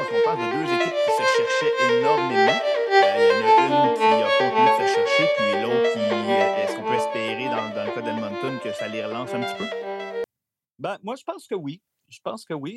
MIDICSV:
0, 0, Header, 1, 2, 480
1, 0, Start_track
1, 0, Key_signature, -1, "minor"
1, 0, Tempo, 551978
1, 561, Time_signature, 3, 2, 24, 8
1, 4407, Tempo, 580271
1, 5847, Tempo, 610376
1, 7767, Tempo, 581395
1, 8585, End_track
2, 0, Start_track
2, 0, Title_t, "Violin"
2, 0, Program_c, 0, 40
2, 0, Note_on_c, 0, 72, 80
2, 88, Note_on_c, 0, 70, 91
2, 89, Note_off_c, 0, 72, 0
2, 204, Note_off_c, 0, 70, 0
2, 206, Note_on_c, 0, 69, 82
2, 324, Note_off_c, 0, 69, 0
2, 327, Note_on_c, 0, 65, 74
2, 441, Note_off_c, 0, 65, 0
2, 443, Note_on_c, 0, 67, 81
2, 561, Note_off_c, 0, 67, 0
2, 567, Note_on_c, 0, 65, 96
2, 680, Note_off_c, 0, 65, 0
2, 696, Note_on_c, 0, 76, 86
2, 807, Note_off_c, 0, 76, 0
2, 812, Note_on_c, 0, 74, 90
2, 922, Note_off_c, 0, 74, 0
2, 937, Note_on_c, 0, 69, 90
2, 1040, Note_on_c, 0, 72, 112
2, 1046, Note_off_c, 0, 69, 0
2, 1154, Note_off_c, 0, 72, 0
2, 1167, Note_on_c, 0, 70, 94
2, 1277, Note_on_c, 0, 72, 85
2, 1279, Note_off_c, 0, 70, 0
2, 1392, Note_off_c, 0, 72, 0
2, 1398, Note_on_c, 0, 70, 90
2, 1515, Note_off_c, 0, 70, 0
2, 1520, Note_on_c, 0, 72, 110
2, 1636, Note_off_c, 0, 72, 0
2, 1641, Note_on_c, 0, 70, 99
2, 1763, Note_off_c, 0, 70, 0
2, 1766, Note_on_c, 0, 69, 86
2, 1887, Note_off_c, 0, 69, 0
2, 1893, Note_on_c, 0, 65, 90
2, 2016, Note_on_c, 0, 67, 111
2, 2019, Note_off_c, 0, 65, 0
2, 2141, Note_off_c, 0, 67, 0
2, 2161, Note_on_c, 0, 76, 98
2, 2275, Note_off_c, 0, 76, 0
2, 2289, Note_on_c, 0, 74, 92
2, 2395, Note_off_c, 0, 74, 0
2, 2401, Note_on_c, 0, 70, 89
2, 2510, Note_on_c, 0, 67, 118
2, 2512, Note_off_c, 0, 70, 0
2, 2623, Note_off_c, 0, 67, 0
2, 2626, Note_on_c, 0, 74, 99
2, 2743, Note_off_c, 0, 74, 0
2, 2751, Note_on_c, 0, 70, 96
2, 2862, Note_off_c, 0, 70, 0
2, 2868, Note_on_c, 0, 72, 97
2, 2982, Note_off_c, 0, 72, 0
2, 2989, Note_on_c, 0, 69, 106
2, 3099, Note_off_c, 0, 69, 0
2, 3111, Note_on_c, 0, 65, 94
2, 3216, Note_on_c, 0, 62, 87
2, 3222, Note_off_c, 0, 65, 0
2, 3331, Note_off_c, 0, 62, 0
2, 3338, Note_on_c, 0, 58, 82
2, 3454, Note_off_c, 0, 58, 0
2, 3457, Note_on_c, 0, 57, 114
2, 3572, Note_off_c, 0, 57, 0
2, 3578, Note_on_c, 0, 74, 92
2, 3694, Note_off_c, 0, 74, 0
2, 3705, Note_on_c, 0, 73, 96
2, 3815, Note_off_c, 0, 73, 0
2, 3824, Note_on_c, 0, 67, 89
2, 3937, Note_off_c, 0, 67, 0
2, 3937, Note_on_c, 0, 57, 104
2, 4050, Note_off_c, 0, 57, 0
2, 4056, Note_on_c, 0, 73, 86
2, 4172, Note_off_c, 0, 73, 0
2, 4173, Note_on_c, 0, 67, 84
2, 4287, Note_off_c, 0, 67, 0
2, 4292, Note_on_c, 0, 70, 90
2, 4410, Note_off_c, 0, 70, 0
2, 4414, Note_on_c, 0, 73, 97
2, 4524, Note_off_c, 0, 73, 0
2, 4530, Note_on_c, 0, 74, 90
2, 4646, Note_off_c, 0, 74, 0
2, 4658, Note_on_c, 0, 73, 78
2, 4770, Note_off_c, 0, 73, 0
2, 4788, Note_on_c, 0, 67, 75
2, 4901, Note_off_c, 0, 67, 0
2, 4906, Note_on_c, 0, 58, 91
2, 5020, Note_off_c, 0, 58, 0
2, 5047, Note_on_c, 0, 76, 80
2, 5151, Note_off_c, 0, 76, 0
2, 5164, Note_on_c, 0, 74, 78
2, 5266, Note_off_c, 0, 74, 0
2, 5275, Note_on_c, 0, 65, 76
2, 5383, Note_off_c, 0, 65, 0
2, 5388, Note_on_c, 0, 55, 99
2, 5496, Note_off_c, 0, 55, 0
2, 5512, Note_on_c, 0, 76, 76
2, 5620, Note_off_c, 0, 76, 0
2, 5637, Note_on_c, 0, 74, 69
2, 5740, Note_off_c, 0, 74, 0
2, 5756, Note_on_c, 0, 64, 66
2, 5860, Note_on_c, 0, 57, 86
2, 5861, Note_off_c, 0, 64, 0
2, 5967, Note_off_c, 0, 57, 0
2, 5980, Note_on_c, 0, 74, 68
2, 6088, Note_off_c, 0, 74, 0
2, 6092, Note_on_c, 0, 73, 60
2, 6201, Note_off_c, 0, 73, 0
2, 6217, Note_on_c, 0, 67, 57
2, 6324, Note_on_c, 0, 62, 67
2, 6326, Note_off_c, 0, 67, 0
2, 6438, Note_off_c, 0, 62, 0
2, 6453, Note_on_c, 0, 76, 60
2, 6564, Note_off_c, 0, 76, 0
2, 6576, Note_on_c, 0, 74, 58
2, 6683, Note_off_c, 0, 74, 0
2, 6693, Note_on_c, 0, 65, 57
2, 6796, Note_on_c, 0, 62, 67
2, 6804, Note_off_c, 0, 65, 0
2, 6912, Note_off_c, 0, 62, 0
2, 6917, Note_on_c, 0, 74, 60
2, 7034, Note_off_c, 0, 74, 0
2, 7039, Note_on_c, 0, 65, 52
2, 7152, Note_off_c, 0, 65, 0
2, 7161, Note_on_c, 0, 72, 57
2, 7274, Note_off_c, 0, 72, 0
2, 7275, Note_on_c, 0, 74, 63
2, 7390, Note_off_c, 0, 74, 0
2, 7402, Note_on_c, 0, 76, 56
2, 7522, Note_off_c, 0, 76, 0
2, 7524, Note_on_c, 0, 74, 50
2, 7644, Note_off_c, 0, 74, 0
2, 7661, Note_on_c, 0, 65, 52
2, 7777, Note_off_c, 0, 65, 0
2, 7780, Note_on_c, 0, 55, 74
2, 7899, Note_off_c, 0, 55, 0
2, 7909, Note_on_c, 0, 77, 66
2, 8025, Note_off_c, 0, 77, 0
2, 8032, Note_on_c, 0, 76, 63
2, 8143, Note_off_c, 0, 76, 0
2, 8151, Note_on_c, 0, 70, 60
2, 8255, Note_on_c, 0, 55, 64
2, 8263, Note_off_c, 0, 70, 0
2, 8371, Note_off_c, 0, 55, 0
2, 8382, Note_on_c, 0, 76, 60
2, 8494, Note_on_c, 0, 70, 59
2, 8495, Note_off_c, 0, 76, 0
2, 8585, Note_off_c, 0, 70, 0
2, 8585, End_track
0, 0, End_of_file